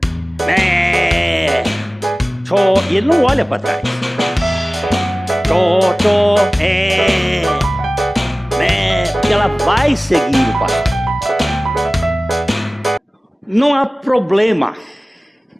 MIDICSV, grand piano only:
0, 0, Header, 1, 2, 480
1, 0, Start_track
1, 0, Tempo, 541516
1, 28, Time_signature, 4, 2, 24, 8
1, 11501, End_track
2, 0, Start_track
2, 0, Title_t, "Grand piano"
2, 0, Program_c, 0, 0
2, 350, Note_on_c, 0, 68, 66
2, 350, Note_on_c, 0, 71, 66
2, 355, Note_on_c, 0, 74, 65
2, 355, Note_on_c, 0, 78, 78
2, 429, Note_off_c, 0, 68, 0
2, 429, Note_off_c, 0, 71, 0
2, 432, Note_off_c, 0, 74, 0
2, 432, Note_off_c, 0, 78, 0
2, 822, Note_on_c, 0, 68, 67
2, 827, Note_on_c, 0, 71, 60
2, 831, Note_on_c, 0, 74, 60
2, 833, Note_on_c, 0, 78, 78
2, 906, Note_off_c, 0, 68, 0
2, 908, Note_off_c, 0, 71, 0
2, 910, Note_off_c, 0, 74, 0
2, 911, Note_off_c, 0, 78, 0
2, 1303, Note_on_c, 0, 68, 68
2, 1306, Note_on_c, 0, 71, 68
2, 1313, Note_on_c, 0, 74, 69
2, 1317, Note_on_c, 0, 78, 81
2, 1387, Note_off_c, 0, 68, 0
2, 1388, Note_off_c, 0, 71, 0
2, 1392, Note_off_c, 0, 74, 0
2, 1394, Note_off_c, 0, 78, 0
2, 1795, Note_on_c, 0, 68, 73
2, 1802, Note_on_c, 0, 71, 65
2, 1808, Note_on_c, 0, 80, 77
2, 1810, Note_on_c, 0, 74, 62
2, 1873, Note_off_c, 0, 68, 0
2, 1877, Note_off_c, 0, 71, 0
2, 1880, Note_off_c, 0, 74, 0
2, 1880, Note_off_c, 0, 80, 0
2, 2268, Note_on_c, 0, 68, 73
2, 2274, Note_on_c, 0, 74, 70
2, 2275, Note_on_c, 0, 71, 73
2, 2279, Note_on_c, 0, 78, 82
2, 2350, Note_off_c, 0, 68, 0
2, 2353, Note_off_c, 0, 71, 0
2, 2353, Note_off_c, 0, 74, 0
2, 2355, Note_off_c, 0, 78, 0
2, 2749, Note_on_c, 0, 68, 65
2, 2755, Note_on_c, 0, 71, 64
2, 2759, Note_on_c, 0, 78, 78
2, 2760, Note_on_c, 0, 74, 63
2, 2831, Note_off_c, 0, 68, 0
2, 2834, Note_off_c, 0, 71, 0
2, 2836, Note_off_c, 0, 74, 0
2, 2836, Note_off_c, 0, 78, 0
2, 3222, Note_on_c, 0, 68, 67
2, 3227, Note_on_c, 0, 71, 66
2, 3236, Note_on_c, 0, 74, 68
2, 3236, Note_on_c, 0, 78, 79
2, 3307, Note_off_c, 0, 68, 0
2, 3310, Note_off_c, 0, 71, 0
2, 3314, Note_off_c, 0, 74, 0
2, 3314, Note_off_c, 0, 78, 0
2, 3704, Note_on_c, 0, 68, 66
2, 3707, Note_on_c, 0, 71, 66
2, 3709, Note_on_c, 0, 74, 69
2, 3716, Note_on_c, 0, 78, 84
2, 3788, Note_off_c, 0, 68, 0
2, 3790, Note_off_c, 0, 71, 0
2, 3791, Note_off_c, 0, 74, 0
2, 3794, Note_off_c, 0, 78, 0
2, 3913, Note_on_c, 0, 76, 90
2, 4194, Note_on_c, 0, 74, 42
2, 4202, Note_on_c, 0, 78, 43
2, 4234, Note_off_c, 0, 74, 0
2, 4237, Note_off_c, 0, 78, 0
2, 4277, Note_on_c, 0, 68, 57
2, 4283, Note_on_c, 0, 71, 58
2, 4287, Note_on_c, 0, 74, 56
2, 4291, Note_on_c, 0, 78, 66
2, 4354, Note_off_c, 0, 68, 0
2, 4357, Note_off_c, 0, 71, 0
2, 4359, Note_off_c, 0, 74, 0
2, 4359, Note_off_c, 0, 76, 0
2, 4362, Note_off_c, 0, 78, 0
2, 4383, Note_on_c, 0, 78, 75
2, 4679, Note_off_c, 0, 78, 0
2, 4684, Note_on_c, 0, 68, 65
2, 4692, Note_on_c, 0, 71, 59
2, 4693, Note_on_c, 0, 74, 64
2, 4697, Note_on_c, 0, 76, 74
2, 4699, Note_on_c, 0, 78, 73
2, 4758, Note_off_c, 0, 68, 0
2, 4762, Note_off_c, 0, 71, 0
2, 4763, Note_off_c, 0, 74, 0
2, 4766, Note_off_c, 0, 78, 0
2, 4840, Note_off_c, 0, 76, 0
2, 4844, Note_on_c, 0, 68, 74
2, 4857, Note_on_c, 0, 76, 80
2, 5137, Note_off_c, 0, 68, 0
2, 5157, Note_off_c, 0, 76, 0
2, 5157, Note_on_c, 0, 68, 70
2, 5162, Note_on_c, 0, 71, 60
2, 5166, Note_on_c, 0, 74, 66
2, 5167, Note_on_c, 0, 78, 75
2, 5234, Note_off_c, 0, 68, 0
2, 5237, Note_off_c, 0, 71, 0
2, 5239, Note_off_c, 0, 74, 0
2, 5240, Note_off_c, 0, 78, 0
2, 5633, Note_on_c, 0, 68, 85
2, 5643, Note_on_c, 0, 71, 73
2, 5643, Note_on_c, 0, 74, 75
2, 5650, Note_on_c, 0, 78, 91
2, 5712, Note_off_c, 0, 68, 0
2, 5717, Note_off_c, 0, 71, 0
2, 5717, Note_off_c, 0, 74, 0
2, 5721, Note_off_c, 0, 78, 0
2, 6106, Note_on_c, 0, 74, 52
2, 6118, Note_on_c, 0, 78, 55
2, 6149, Note_off_c, 0, 74, 0
2, 6155, Note_off_c, 0, 78, 0
2, 6185, Note_on_c, 0, 68, 76
2, 6186, Note_on_c, 0, 71, 68
2, 6195, Note_on_c, 0, 74, 70
2, 6197, Note_on_c, 0, 76, 88
2, 6268, Note_off_c, 0, 68, 0
2, 6268, Note_off_c, 0, 71, 0
2, 6273, Note_off_c, 0, 74, 0
2, 6274, Note_off_c, 0, 76, 0
2, 6584, Note_on_c, 0, 68, 66
2, 6592, Note_on_c, 0, 71, 62
2, 6596, Note_on_c, 0, 74, 61
2, 6602, Note_on_c, 0, 78, 75
2, 6626, Note_on_c, 0, 86, 78
2, 6667, Note_off_c, 0, 68, 0
2, 6671, Note_off_c, 0, 71, 0
2, 6674, Note_off_c, 0, 74, 0
2, 6677, Note_off_c, 0, 78, 0
2, 6764, Note_off_c, 0, 86, 0
2, 6771, Note_on_c, 0, 83, 81
2, 6904, Note_on_c, 0, 78, 61
2, 6916, Note_off_c, 0, 83, 0
2, 6950, Note_on_c, 0, 79, 89
2, 6958, Note_off_c, 0, 78, 0
2, 7070, Note_on_c, 0, 71, 63
2, 7072, Note_on_c, 0, 68, 71
2, 7072, Note_on_c, 0, 74, 68
2, 7085, Note_on_c, 0, 78, 79
2, 7150, Note_off_c, 0, 71, 0
2, 7151, Note_off_c, 0, 68, 0
2, 7151, Note_off_c, 0, 74, 0
2, 7158, Note_off_c, 0, 78, 0
2, 7542, Note_on_c, 0, 68, 71
2, 7548, Note_on_c, 0, 71, 59
2, 7552, Note_on_c, 0, 74, 65
2, 7555, Note_on_c, 0, 78, 75
2, 7626, Note_off_c, 0, 68, 0
2, 7629, Note_off_c, 0, 71, 0
2, 7631, Note_off_c, 0, 74, 0
2, 7633, Note_off_c, 0, 78, 0
2, 7861, Note_off_c, 0, 79, 0
2, 7890, Note_on_c, 0, 76, 83
2, 8034, Note_on_c, 0, 74, 44
2, 8035, Note_off_c, 0, 76, 0
2, 8045, Note_on_c, 0, 78, 48
2, 8072, Note_off_c, 0, 74, 0
2, 8078, Note_off_c, 0, 78, 0
2, 8104, Note_on_c, 0, 71, 58
2, 8105, Note_on_c, 0, 68, 65
2, 8112, Note_on_c, 0, 74, 59
2, 8117, Note_on_c, 0, 78, 71
2, 8185, Note_off_c, 0, 68, 0
2, 8186, Note_off_c, 0, 71, 0
2, 8190, Note_off_c, 0, 74, 0
2, 8193, Note_off_c, 0, 78, 0
2, 8198, Note_on_c, 0, 68, 91
2, 8486, Note_off_c, 0, 68, 0
2, 8499, Note_on_c, 0, 68, 70
2, 8505, Note_on_c, 0, 74, 62
2, 8507, Note_on_c, 0, 71, 61
2, 8515, Note_on_c, 0, 80, 69
2, 8584, Note_off_c, 0, 68, 0
2, 8587, Note_off_c, 0, 74, 0
2, 8588, Note_off_c, 0, 71, 0
2, 8592, Note_off_c, 0, 80, 0
2, 8986, Note_on_c, 0, 68, 90
2, 8993, Note_on_c, 0, 71, 79
2, 8994, Note_on_c, 0, 74, 81
2, 8997, Note_on_c, 0, 78, 95
2, 9067, Note_off_c, 0, 68, 0
2, 9071, Note_off_c, 0, 71, 0
2, 9071, Note_off_c, 0, 74, 0
2, 9073, Note_off_c, 0, 78, 0
2, 9171, Note_on_c, 0, 79, 95
2, 9315, Note_off_c, 0, 79, 0
2, 9348, Note_on_c, 0, 83, 80
2, 9461, Note_on_c, 0, 68, 71
2, 9467, Note_on_c, 0, 71, 61
2, 9472, Note_on_c, 0, 74, 62
2, 9475, Note_on_c, 0, 78, 76
2, 9484, Note_off_c, 0, 83, 0
2, 9507, Note_on_c, 0, 76, 87
2, 9544, Note_off_c, 0, 68, 0
2, 9547, Note_off_c, 0, 71, 0
2, 9550, Note_off_c, 0, 74, 0
2, 9551, Note_off_c, 0, 78, 0
2, 9643, Note_off_c, 0, 76, 0
2, 9677, Note_on_c, 0, 79, 85
2, 9808, Note_off_c, 0, 79, 0
2, 9812, Note_on_c, 0, 83, 76
2, 9936, Note_on_c, 0, 74, 44
2, 9949, Note_on_c, 0, 78, 49
2, 9955, Note_off_c, 0, 83, 0
2, 9977, Note_on_c, 0, 76, 83
2, 9982, Note_off_c, 0, 74, 0
2, 9989, Note_off_c, 0, 78, 0
2, 10005, Note_on_c, 0, 68, 62
2, 10009, Note_on_c, 0, 71, 55
2, 10009, Note_on_c, 0, 74, 60
2, 10015, Note_on_c, 0, 78, 74
2, 10095, Note_off_c, 0, 68, 0
2, 10098, Note_off_c, 0, 71, 0
2, 10098, Note_off_c, 0, 74, 0
2, 10101, Note_off_c, 0, 78, 0
2, 10117, Note_off_c, 0, 76, 0
2, 10127, Note_on_c, 0, 78, 59
2, 10154, Note_off_c, 0, 78, 0
2, 10167, Note_on_c, 0, 79, 91
2, 10293, Note_off_c, 0, 79, 0
2, 10331, Note_on_c, 0, 83, 81
2, 10413, Note_on_c, 0, 68, 65
2, 10421, Note_on_c, 0, 71, 61
2, 10425, Note_on_c, 0, 74, 62
2, 10428, Note_on_c, 0, 78, 77
2, 10455, Note_off_c, 0, 83, 0
2, 10500, Note_off_c, 0, 68, 0
2, 10504, Note_off_c, 0, 71, 0
2, 10505, Note_on_c, 0, 76, 73
2, 10506, Note_off_c, 0, 74, 0
2, 10507, Note_off_c, 0, 78, 0
2, 10622, Note_off_c, 0, 76, 0
2, 10659, Note_on_c, 0, 76, 89
2, 10895, Note_on_c, 0, 68, 68
2, 10897, Note_on_c, 0, 71, 65
2, 10902, Note_on_c, 0, 74, 62
2, 10908, Note_on_c, 0, 78, 73
2, 10980, Note_off_c, 0, 68, 0
2, 10982, Note_off_c, 0, 71, 0
2, 10984, Note_off_c, 0, 74, 0
2, 10987, Note_off_c, 0, 78, 0
2, 11388, Note_on_c, 0, 68, 87
2, 11390, Note_on_c, 0, 71, 76
2, 11394, Note_on_c, 0, 74, 72
2, 11398, Note_on_c, 0, 78, 85
2, 11466, Note_off_c, 0, 68, 0
2, 11468, Note_off_c, 0, 71, 0
2, 11470, Note_off_c, 0, 74, 0
2, 11472, Note_off_c, 0, 78, 0
2, 11501, Note_off_c, 0, 76, 0
2, 11501, End_track
0, 0, End_of_file